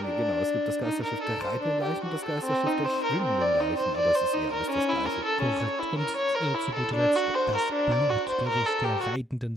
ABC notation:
X:1
M:3/4
L:1/16
Q:1/4=79
K:Cdor
V:1 name="Violin"
D4 E B A c D G ^F A | C E c B C d E c d c E B | ^C =E ^A =A C ^c E ^A c A E =A | D ^F c B D d F c B A G F |]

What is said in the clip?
nee, genau, es gibt das Geisterschiff der reitenden Leichen und das Geisterschiff der schwimmenden Leichen, aber es ist eher alles das gleiche. Korrekt. Und äh, zu guter Letzt das Blutgericht der reitenden